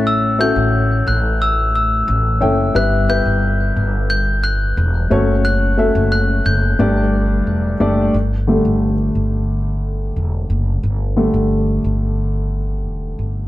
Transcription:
X:1
M:4/4
L:1/16
Q:1/4=89
K:Glyd
V:1 name="Glockenspiel"
e'2 g'4 f'2 e'2 e'4 z2 | f'2 g'6 g'2 f'6 | f'4 f'2 g'8 z2 | z16 |
z16 |]
V:2 name="Upright piano"
[CEAce]2 [CEFAc]8 z4 [CEAcg]2 | [B,EGBe]2 [B,EGBe]8 z4 [A,CFAc]2- | [A,CFAc]2 [A,CFAe]6 [A,DGAd]6 [A,DGAd]2 | z16 |
z16 |]
V:3 name="Upright piano" clef=bass
A,,4 z12 | G,,6 z8 z2 | z8 G,,6 z2 | z2 [D,G,A,]2 z12 |
z2 [D,G,A,]12- [D,G,A,]2 |]
V:4 name="Upright bass" clef=bass
A,,,3 A,,,3 A,,,6 A,,,2 F,,,2 | G,,,3 G,,,3 G,,,6 E,,,2 F,,,2- | F,,,3 F,,,3 F,,,2 G,,,4 E,,,2 F,,,2 | G,,,3 G,,,3 G,,,6 E,,,2 F,,,2 |
G,,,3 G,,,3 G,,,6 E,,,2 G,,,2 |]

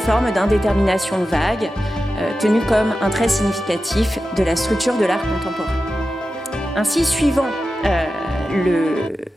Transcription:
X:1
M:6/8
L:1/16
Q:3/8=92
K:C
V:1 name="Cavaquinho"
[EGce] [Gce]2 [Gce] [EGce]2 [EGce] [Gce]2 [Gce] [EGce]2 | [DGcd] [Gcd]2 [Gcd] [DGcd]2 [DGcd] [Gcd]2 [Gcd] [DGcd]2 | [DGBd] [GBd]2 [GBd] [DGBd]2 [DGBd] [GBd]2 [GBd] [DGBd]2 | [EGce] [Gce]2 [Gce] [EGce]2 [EGce] [Gce]2 [Gce] [EGce]2 |
[EGce] [Gce]2 [Gce] [EGce]2 [EGce] [Gce]2 [Gce] [EGce]2 | [EGcd] [Gcd]2 [Gcd] [EGcd]2 [EGcd] [Gcd]2 [Gcd] [EGcd]2 | [EGcd] [Gcd]2 [Gcd] [EGcd]2 [EGcd] [Gcd]2 [Gcd] [EGcd]2 |]
V:2 name="Trumpet"
A4 G2 c4 z2 | z8 c2 B2- | B4 A2 d4 z2 | z6 c2 c2 d2 |
e6 c4 z2 | z8 B2 A2 | G8 z4 |]
V:3 name="Violin section"
E12 | D12 | G8- G2 F2 | E12- |
E8- E2 C2 | D4 E8- | E4 D2 D4 E2 |]
V:4 name="Upright bass" clef=bass
C,,2 z2 C,,2 C,,2 z4 | G,,,2 z2 G,,,2 G,,,2 z4 | G,,,2 z2 G,,,2 G,,,2 z4 | C,,2 z2 C,,2 C,,2 z4 |
C,,2 z2 C,,2 C,,2 z4 | C,,2 z2 C,,2 C,,2 z4 | C,,2 z2 C,,2 C,,2 z4 |]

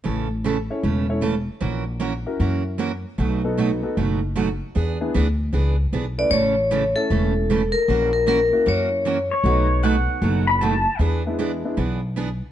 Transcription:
X:1
M:4/4
L:1/16
Q:"Swing" 1/4=153
K:A
V:1 name="Pedal steel guitar"
z16 | z16 | z16 | z16 |
z16 | z12 z2 c2- | c4 f6 b2 a4 | z16 |]
V:2 name="Vibraphone"
z16 | z16 | z16 | z12 z2 d2 |
c6 A8 _B2- | _B2 ^A2 A4 c6 z2 | z16 | z16 |]
V:3 name="Upright piano"
z6 [CEAc]2 z2 [CEAc]2 z4 | z6 [CEF^A]6 z4 | z2 [B,^DFA]4 [B,DFA]2 z8 | z2 [B,DEG]2 z8 z2 [A,CEB]2 |
z6 [A,CEA]6 z4 | z6 [^A,CEF]6 z4 | [A,B,^DF]8- [A,B,DF]2 z6 | z2 [G,B,DE]4 [G,B,DE]2 z8 |]
V:4 name="Steel-string acoustic guitar"
[C,E,A,CA]2 z2 [C,E,A,CA] z3 [C,E,A,CA]2 z2 [C,E,A,CA] z3 | [E,^A,CF^A]2 z2 [E,A,CFA] z3 [E,A,CFA]2 z2 [E,A,CFA] z3 | [B,,F,A,^DF]2 z2 [B,,F,A,DF] z3 [B,,F,A,DF]2 z2 [B,,F,A,DF] z3 | [E,B,DG]2 z2 [E,B,DG] z3 [E,B,DG]2 z2 [E,B,DG] z3 |
[C,E,A,CA]2 z2 [C,E,A,CA] z3 [C,E,A,CA]2 z2 [C,E,A,CA] z3 | [E,^A,CF^A]2 z2 [E,A,CFA] z3 [E,A,CFA]2 z2 [E,A,CFA] z3 | [B,,F,A,^DF]2 z2 [B,,F,A,DF] z3 [B,,F,A,DF]2 z2 [B,,F,A,DF] z3 | [E,B,DG]2 z2 [E,B,DG] z3 [E,B,DG]2 z2 [E,B,DG] z3 |]
V:5 name="Upright bass" clef=bass
A,,,8 E,,,8 | ^A,,,8 F,,8 | B,,,8 F,,,8 | E,,4 D,,4 C,,4 B,,,4 |
A,,,8 E,,,8 | ^A,,,8 F,,8 | B,,,8 F,,,8 | E,,8 B,,,8 |]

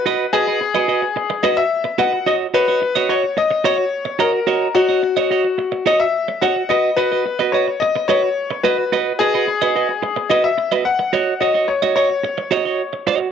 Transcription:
X:1
M:4/4
L:1/16
Q:1/4=108
K:G#m
V:1 name="Grand piano"
B2 G8 d e3 f2 | d2 B4 c2 d2 c4 A2- | A2 F8 d e3 f2 | d2 B4 c2 d2 c4 B2- |
B2 G8 d e3 f2- | f2 d2 c2 c8- c2 |]
V:2 name="Clean electric guitar"
[FBd] z [FBd] [FBd] z [FBd] [FBd] z3 [FBd] z3 [FBd] z | [Fcd] z [Fcd] [Fcd] z [Fcd] [Fcd] z3 [Fcd] z3 [Fcd] z | [Fcd] z [Fcd] [Fcd] z [Fcd] [Fcd] z3 [Fcd] z3 [Fcd] z | [FBd] z [FBd] [FBd] z [FBd] [FBd] z3 [FBd] z3 [FBd] z |
[FBd] z [FBd] [FBd] z [FBd] [FBd] z3 [FBd] z2 [FBd] z2 | [Fcd] z [Fcd] [Fcd] z [Fcd] [Fcd] z3 [Fcd] [Fcd] z2 [Fcd] z |]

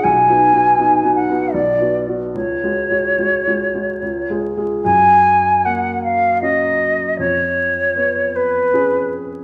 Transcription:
X:1
M:3/4
L:1/8
Q:1/4=78
K:F#
V:1 name="Flute"
g3 f =d z | c4- c z | g2 f e d2 | c3 B2 z |]
V:2 name="Grand piano"
(3B,,, [B,DF] [B,DF] (3[B,DF] [B,DF] [B,DF] (3B,,, [B,F] [B,F] | (3C,, [G,F] [G,F] (3[G,F] [G,F] [G,F] (3C,, [G,EG] [G,EG] | F,,2 A,2 [CF]2 | E,,2 B,2 [CG]2 |]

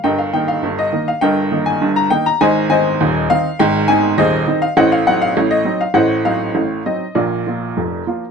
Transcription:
X:1
M:2/4
L:1/16
Q:1/4=101
K:Eb
V:1 name="Upright piano"
[Beg] f g f2 e2 f | [Beg]3 a2 b g b | [cea]2 [cea]4 f2 | g2 a2 [Ace]3 f |
[ce^f] =f ^f =f2 e2 f | [ce^f]2 =f4 e2 | [FBd]8 |]
V:2 name="Upright piano" clef=bass
[G,,,G,,]2 [E,B,E]2 [G,,,G,,]2 [E,B,E]2 | [G,,,G,,]2 [E,B,E]2 [G,,,G,,]2 [E,B,E]2 | [A,,,A,,]2 [E,CE]2 [E,,,E,,]2 [E,CE]2 | [A,,,A,,]2 [E,CE]2 [E,,,E,,]2 [E,CE]2 |
[=A,,,=A,,]2 [^F,CE]2 [A,,,A,,]2 [F,CE]2 | [=A,,,=A,,]2 [^F,CE]2 [A,,,A,,]2 [F,CE]2 | [B,,,B,,]2 [F,B,F]2 [F,,,F,,]2 [F,B,F]2 |]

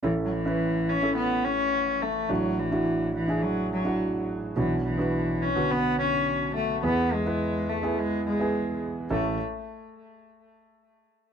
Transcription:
X:1
M:4/4
L:1/16
Q:1/4=106
K:A
V:1 name="Grand piano"
[CEA]3 [CEB]4 [CEA]6- [CEA] z2 | [DEF]3 [DEF]4 [DEG]4 [DEF]4- [DEF] | [B,DF]3 [B,DF]4 [D,B,F]6- [D,B,F] z2 | [B,EG]3 [B,EB]4 [B,EG]4 [B,EG]4- [B,EG] |
[CEA]2 z12 z2 |]
V:2 name="Grand piano" clef=bass
[A,,,A,,]16 | [A,,,A,,]16 | [B,,,B,,]16 | [E,,E,]16 |
A,,,2 z12 z2 |]
V:3 name="Cello" clef=bass
E,3/2 F,/2 E,4 C2 B,2 C4 A,2 | F,2 E,4 E,2 F,2 F,4 z2 | E,2 E,4 C2 B,2 C4 A,2 | B,2 G,4 A,2 G,2 G,4 z2 |
A,2 z12 z2 |]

